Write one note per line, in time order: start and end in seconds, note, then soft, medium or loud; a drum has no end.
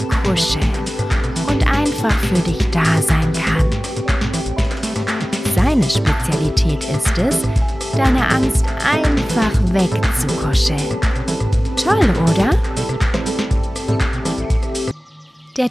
0.00 5.54 C4 medium
0.00 5.58 C4 medium
0.00 5.54 G4 medium
0.00 5.56 G4 medium
0.00 5.54 A4 medium
0.00 5.56 B4 loud
0.00 2.38 A5 medium
0.00 cabasa soft
0.12 0.19 A3 medium
0.12 kick loud
0.12 cross-stick soft
0.12 snare loud
0.12 clap loud
0.12 ride medium
0.12 cabasa soft
0.25 0.31 B2 medium
0.25 snare medium
0.25 closed hi-hat soft
0.25 mid tom medium
0.25 cabasa soft
0.37 0.44 E3 loud
0.37 cross-stick medium
0.37 open hi-hat loud
0.37 ride medium
0.37 cabasa medium
0.49 0.56 A1 medium
0.49 closed hi-hat medium
0.49 cabasa soft
0.62 0.69 A2 medium
0.62 kick loud
0.62 snare medium
0.62 ride medium
0.62 cabasa soft
0.74 cross-stick soft
0.74 snare medium
0.74 clap soft
0.74 closed hi-hat medium
0.74 cabasa soft
0.86 snare soft
0.86 open hi-hat loud
0.86 ride medium
0.86 cabasa medium
0.99 1.03 A2 medium
0.99 cross-stick medium
0.99 closed hi-hat medium
0.99 mid tom medium
0.99 cabasa soft
1.11 1.18 A3 medium
1.11 kick loud
1.11 snare loud
1.11 clap loud
1.11 ride medium
1.11 cabasa soft
1.24 1.31 B2 medium
1.24 cross-stick soft
1.24 closed hi-hat medium
1.24 cabasa soft
1.36 1.43 E3 loud
1.36 snare medium
1.36 open hi-hat loud
1.36 ride medium
1.36 cabasa medium
1.49 1.55 A1 medium
1.49 cross-stick medium
1.49 snare medium
1.49 closed hi-hat medium
1.49 mid tom medium
1.49 cabasa soft
1.61 1.68 A2 medium
1.61 kick loud
1.61 ride medium
1.61 cabasa soft
1.73 snare medium
1.73 mid tom medium
1.73 cabasa soft
1.86 cross-stick medium
1.86 open hi-hat loud
1.86 ride medium
1.86 cabasa medium
1.98 2.02 A2 medium
1.98 closed hi-hat medium
1.98 cabasa soft
2.10 2.17 A3 medium
2.10 kick loud
2.10 cross-stick soft
2.10 snare loud
2.10 clap loud
2.10 ride medium
2.10 cabasa soft
2.23 2.30 B2 medium
2.23 snare soft
2.23 snare medium
2.23 closed hi-hat soft
2.23 mid tom medium
2.23 cabasa soft
2.35 2.42 E3 loud
2.35 5.60 G5 medium
2.35 cross-stick medium
2.35 open hi-hat loud
2.35 ride medium
2.35 cabasa medium
2.48 2.54 A1 medium
2.48 closed hi-hat medium
2.48 cabasa soft
2.60 2.67 A2 medium
2.60 kick loud
2.60 snare medium
2.60 ride medium
2.60 cabasa soft
2.73 cross-stick soft
2.73 closed hi-hat medium
2.73 cabasa soft
2.85 snare soft
2.85 snare loud
2.85 mid tom medium
2.85 open hi-hat loud
2.85 ride medium
2.85 cabasa medium
2.97 3.01 A2 medium
2.97 cross-stick medium
2.97 snare soft
2.97 closed hi-hat medium
2.97 cabasa soft
3.09 3.16 A3 medium
3.09 kick loud
3.09 clap loud
3.09 ride medium
3.09 cabasa soft
3.22 3.29 B2 medium
3.22 cross-stick soft
3.22 closed hi-hat medium
3.22 cabasa soft
3.34 3.41 E3 loud
3.34 open hi-hat loud
3.34 ride medium
3.34 cabasa medium
3.47 3.54 A1 medium
3.47 cross-stick medium
3.47 snare medium
3.47 closed hi-hat medium
3.47 cabasa soft
3.59 3.66 A2 medium
3.59 kick loud
3.59 ride medium
3.59 cabasa soft
3.72 snare medium
3.72 closed hi-hat soft
3.72 mid tom medium
3.72 cabasa soft
3.84 cross-stick medium
3.84 snare loud
3.84 open hi-hat loud
3.84 ride medium
3.84 cabasa medium
3.96 4.01 A2 medium
3.96 snare soft
3.96 closed hi-hat medium
3.96 cabasa soft
4.08 4.16 A3 medium
4.08 kick loud
4.08 cross-stick soft
4.08 snare loud
4.08 clap loud
4.08 ride medium
4.08 cabasa soft
4.21 4.28 B2 medium
4.21 snare medium
4.21 closed hi-hat soft
4.21 mid tom medium
4.21 cabasa soft
4.33 4.40 E3 loud
4.33 cross-stick medium
4.33 open hi-hat loud
4.33 ride medium
4.33 cabasa medium
4.46 4.53 A1 medium
4.46 closed hi-hat medium
4.46 cabasa soft
4.58 4.65 A2 medium
4.58 kick loud
4.58 snare medium
4.58 ride medium
4.58 cabasa soft
4.65 snare medium
4.65 ride medium
4.71 cross-stick soft
4.71 snare medium
4.71 clap soft
4.71 closed hi-hat medium
4.71 ride medium
4.71 cabasa soft
4.77 snare medium
4.77 ride medium
4.83 4.93 A3 medium
4.83 snare loud
4.83 snare soft
4.83 open hi-hat loud
4.83 ride medium
4.83 cabasa medium
4.96 5.02 A3 medium
4.96 cross-stick medium
4.96 snare loud
4.96 closed hi-hat medium
4.96 mid tom medium
4.96 ride medium
4.96 cabasa soft
5.08 5.22 A3 medium
5.08 clap loud
5.08 ride medium
5.08 cabasa soft
5.20 5.24 A2 medium
5.20 snare medium
5.20 closed hi-hat medium
5.20 cabasa soft
5.33 5.37 G3 medium
5.33 snare medium
5.33 open hi-hat loud
5.33 ride medium
5.33 cabasa medium
5.45 5.52 G2 loud
5.45 snare medium
5.45 closed hi-hat medium
5.45 mid tom medium
5.45 cabasa soft
5.57 5.64 A2 medium
5.57 14.91 C4 medium
5.57 14.91 G4 medium
5.57 14.91 A4 medium
5.57 9.53 E5 medium
5.57 kick loud
5.57 closed hi-hat medium
5.57 mid tom medium
5.57 ride medium
5.57 crash loud
5.57 cabasa soft
5.70 closed hi-hat soft
5.70 cabasa soft
5.82 cross-stick medium
5.82 open hi-hat loud
5.82 ride medium
5.82 cabasa medium
5.95 5.99 A2 medium
5.95 6.02 G3 loud
5.95 6.02 C4 medium
5.95 6.02 E4 medium
5.95 6.02 A4 loud
5.95 closed hi-hat soft
5.95 mid tom loud
5.95 cabasa soft
6.07 6.14 A3 medium
6.07 kick loud
6.07 cross-stick soft
6.07 snare loud
6.07 clap loud
6.07 closed hi-hat medium
6.07 ride medium
6.07 cabasa soft
6.19 6.26 B2 medium
6.19 14.91 C4 medium
6.19 snare soft
6.19 closed hi-hat soft
6.19 cabasa soft
6.32 6.39 E3 loud
6.32 6.44 G3 medium
6.32 6.44 C4 medium
6.32 6.44 E4 medium
6.32 6.44 A4 medium
6.32 cross-stick medium
6.32 open hi-hat loud
6.32 ride medium
6.32 cabasa medium
6.44 6.51 A1 medium
6.44 closed hi-hat soft
6.44 cabasa soft
6.57 6.64 A2 medium
6.57 kick loud
6.57 closed hi-hat medium
6.57 ride medium
6.57 cabasa soft
6.68 14.64 A5 medium
6.68 cross-stick soft
6.68 closed hi-hat soft
6.68 cabasa soft
6.81 open hi-hat loud
6.81 ride medium
6.81 cabasa medium
6.94 6.98 A2 medium
6.94 cross-stick medium
6.94 closed hi-hat soft
6.94 cabasa soft
7.06 7.13 A3 medium
7.06 kick loud
7.06 snare loud
7.06 clap loud
7.06 closed hi-hat medium
7.06 ride medium
7.06 cabasa soft
7.19 7.26 B2 medium
7.19 cross-stick soft
7.19 closed hi-hat soft
7.19 ride soft
7.19 cabasa soft
7.31 7.38 E3 loud
7.31 7.39 G3 medium
7.31 7.39 C4 medium
7.31 7.39 E4 medium
7.31 7.39 A4 medium
7.31 open hi-hat loud
7.31 ride medium
7.31 cabasa medium
7.44 7.50 A1 medium
7.44 cross-stick medium
7.44 closed hi-hat soft
7.44 mid tom loud
7.44 cabasa soft
7.56 7.63 A2 medium
7.56 kick loud
7.56 closed hi-hat medium
7.56 ride medium
7.56 cabasa soft
7.68 snare medium
7.68 closed hi-hat soft
7.68 cabasa soft
7.81 cross-stick medium
7.81 open hi-hat loud
7.81 ride medium
7.81 cabasa medium
7.93 7.97 A2 medium
7.93 8.27 G3 medium
7.93 8.27 C4 medium
7.93 8.27 E4 medium
7.93 8.27 A4 medium
7.93 closed hi-hat soft
7.93 mid tom loud
7.93 cabasa soft
8.05 8.12 A3 medium
8.05 kick loud
8.05 cross-stick soft
8.05 snare loud
8.05 clap loud
8.05 closed hi-hat medium
8.05 ride medium
8.05 cabasa soft
8.18 8.25 B2 medium
8.18 snare soft
8.18 closed hi-hat soft
8.18 cabasa soft
8.30 8.37 E3 loud
8.30 8.42 G3 medium
8.30 8.42 C4 medium
8.30 8.42 E4 medium
8.30 8.42 A4 loud
8.30 mid tom medium
8.30 open hi-hat loud
8.30 ride medium
8.30 cabasa medium
8.43 8.50 A1 medium
8.43 snare medium
8.43 closed hi-hat soft
8.43 cabasa soft
8.55 8.62 A2 medium
8.55 kick loud
8.55 closed hi-hat medium
8.55 ride medium
8.55 cabasa soft
8.67 cross-stick soft
8.67 snare soft
8.67 clap soft
8.67 closed hi-hat soft
8.67 cabasa soft
8.80 open hi-hat loud
8.80 ride medium
8.80 cabasa medium
8.92 8.96 A2 medium
8.92 9.26 G3 medium
8.92 9.26 C4 medium
8.92 9.26 E4 medium
8.92 9.26 A4 loud
8.92 cross-stick medium
8.92 closed hi-hat soft
8.92 cabasa soft
9.04 9.12 A3 medium
9.04 kick loud
9.04 snare loud
9.04 clap loud
9.04 closed hi-hat medium
9.04 ride loud
9.04 cabasa soft
9.17 9.24 B2 medium
9.17 cross-stick soft
9.17 snare medium
9.17 closed hi-hat soft
9.17 cabasa soft
9.29 9.36 E3 loud
9.29 9.37 G3 medium
9.29 9.37 C4 medium
9.29 9.37 E4 medium
9.29 9.37 B4 medium
9.29 snare medium
9.29 open hi-hat loud
9.29 ride medium
9.29 cabasa medium
9.42 9.49 A1 medium
9.42 cross-stick medium
9.42 snare medium
9.42 closed hi-hat soft
9.42 cabasa soft
9.54 9.61 A2 medium
9.54 13.49 B4 loud
9.54 kick loud
9.54 closed hi-hat medium
9.54 mid tom medium
9.54 ride medium
9.54 cabasa soft
9.67 closed hi-hat soft
9.67 cabasa soft
9.79 cross-stick medium
9.79 open hi-hat loud
9.79 ride medium
9.79 cabasa medium
9.92 9.96 A2 medium
9.92 9.99 G3 medium
9.92 9.99 C4 medium
9.92 9.99 E4 medium
9.92 9.99 A4 loud
9.92 closed hi-hat soft
9.92 mid tom loud
9.92 cabasa soft
10.04 10.11 A3 medium
10.04 kick loud
10.04 cross-stick soft
10.04 snare loud
10.04 clap loud
10.04 closed hi-hat medium
10.04 ride medium
10.04 cabasa soft
10.16 10.23 B2 medium
10.16 snare soft
10.16 closed hi-hat soft
10.16 cabasa soft
10.29 10.36 E3 loud
10.29 10.41 G3 medium
10.29 10.41 C4 medium
10.29 10.41 E4 medium
10.29 10.41 A4 medium
10.29 cross-stick medium
10.29 open hi-hat loud
10.29 ride medium
10.29 cabasa medium
10.41 10.48 A1 medium
10.41 closed hi-hat soft
10.41 cabasa soft
10.53 10.60 A2 medium
10.53 kick loud
10.53 closed hi-hat medium
10.53 ride medium
10.53 cabasa soft
10.66 cross-stick soft
10.66 closed hi-hat soft
10.66 cabasa soft
10.78 open hi-hat loud
10.78 ride medium
10.78 cabasa medium
10.91 10.95 A2 medium
10.91 cross-stick medium
10.91 closed hi-hat soft
10.91 cabasa soft
11.03 11.10 A3 medium
11.03 kick loud
11.03 snare loud
11.03 clap loud
11.03 closed hi-hat medium
11.03 ride medium
11.03 cabasa soft
11.16 11.22 B2 medium
11.16 cross-stick soft
11.16 closed hi-hat soft
11.16 ride soft
11.16 cabasa soft
11.28 11.35 E3 loud
11.28 11.35 G3 medium
11.28 11.35 C4 medium
11.28 11.35 E4 medium
11.28 11.35 A4 medium
11.28 open hi-hat loud
11.28 ride medium
11.28 cabasa medium
11.40 11.47 A1 medium
11.40 cross-stick medium
11.40 closed hi-hat soft
11.40 mid tom medium
11.40 cabasa soft
11.53 11.59 A2 medium
11.53 kick loud
11.53 closed hi-hat medium
11.53 mid tom medium
11.53 ride medium
11.53 cabasa soft
11.65 snare medium
11.65 closed hi-hat soft
11.65 cabasa soft
11.77 cross-stick medium
11.77 open hi-hat loud
11.77 ride medium
11.77 cabasa medium
11.90 11.94 A2 medium
11.90 12.24 G3 medium
11.90 12.24 C4 medium
11.90 12.24 E4 medium
11.90 12.24 A4 medium
11.90 closed hi-hat soft
11.90 mid tom loud
11.90 cabasa soft
12.02 12.09 A3 medium
12.02 kick loud
12.02 cross-stick soft
12.02 snare loud
12.02 clap loud
12.02 closed hi-hat medium
12.02 ride medium
12.02 cabasa soft
12.15 12.21 B2 medium
12.15 snare soft
12.15 closed hi-hat soft
12.15 cabasa soft
12.27 12.34 E3 loud
12.27 12.39 G3 medium
12.27 12.39 C4 medium
12.27 12.39 E4 medium
12.27 12.39 A4 loud
12.27 mid tom medium
12.27 open hi-hat loud
12.27 ride medium
12.27 cabasa medium
12.40 12.46 A1 medium
12.40 snare medium
12.40 closed hi-hat soft
12.40 cabasa soft
12.52 12.59 A2 medium
12.52 kick loud
12.52 closed hi-hat medium
12.52 ride medium
12.52 cabasa soft
12.64 cross-stick soft
12.64 snare soft
12.64 clap soft
12.64 closed hi-hat soft
12.64 cabasa soft
12.77 12.83 B2 medium
12.77 12.84 G3 medium
12.77 12.84 C4 medium
12.77 12.84 E4 medium
12.77 12.84 A4 loud
12.77 open hi-hat loud
12.77 ride medium
12.77 cabasa medium
12.89 12.96 C3 loud
12.89 cross-stick medium
12.89 closed hi-hat soft
12.89 cabasa soft
13.01 13.05 A2 medium
13.01 kick loud
13.01 snare loud
13.01 clap loud
13.01 closed hi-hat medium
13.01 ride medium
13.01 cabasa soft
13.14 13.21 E3 medium
13.14 13.21 G3 medium
13.14 13.21 C4 medium
13.14 13.21 E4 medium
13.14 13.21 C5 loud
13.14 cross-stick soft
13.14 snare medium
13.14 closed hi-hat soft
13.14 cabasa soft
13.26 13.85 G3 medium
13.26 13.30 G3 loud
13.26 13.85 C4 medium
13.26 13.85 E4 medium
13.26 13.85 A4 loud
13.26 snare medium
13.26 open hi-hat loud
13.26 ride medium
13.26 cabasa medium
13.39 13.45 C4 medium
13.39 cross-stick medium
13.39 snare medium
13.39 closed hi-hat soft
13.39 cabasa soft
13.51 13.58 A2 medium
13.51 14.91 E5 loud
13.51 kick loud
13.51 closed hi-hat medium
13.51 mid tom medium
13.51 ride medium
13.51 cabasa soft
13.64 closed hi-hat soft
13.64 cabasa soft
13.76 cross-stick medium
13.76 open hi-hat loud
13.76 ride medium
13.76 cabasa medium
13.88 13.95 A2 medium
13.88 13.96 G3 medium
13.88 13.96 C4 medium
13.88 13.96 E4 medium
13.88 13.96 A4 loud
13.88 closed hi-hat soft
13.88 mid tom medium
13.88 cabasa soft
14.00 14.07 A3 medium
14.00 kick loud
14.00 cross-stick soft
14.00 snare loud
14.00 clap loud
14.00 closed hi-hat medium
14.00 ride medium
14.00 cabasa soft
14.13 14.20 B2 medium
14.13 snare soft
14.13 closed hi-hat soft
14.13 cabasa soft
14.25 14.32 E3 loud
14.25 14.37 G3 medium
14.25 14.37 C4 medium
14.25 14.37 E4 medium
14.25 14.37 A4 medium
14.25 cross-stick medium
14.25 open hi-hat loud
14.25 ride medium
14.25 cabasa medium
14.38 14.45 A1 medium
14.38 closed hi-hat soft
14.38 cabasa soft
14.50 14.57 A2 medium
14.50 kick loud
14.50 closed hi-hat medium
14.50 ride medium
14.50 cabasa soft
14.61 14.91 E5 medium
14.61 cross-stick soft
14.61 closed hi-hat soft
14.61 cabasa soft
14.75 open hi-hat loud
14.75 ride medium
14.75 cabasa medium
14.87 14.91 A2 medium
14.87 cross-stick medium
14.87 closed hi-hat soft
14.87 cabasa soft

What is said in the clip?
kuscheln und einfach für dich da sein kann. Seine Spezialität ist es, deine Angst einfach wegzukuscheln. Toll, oder? Der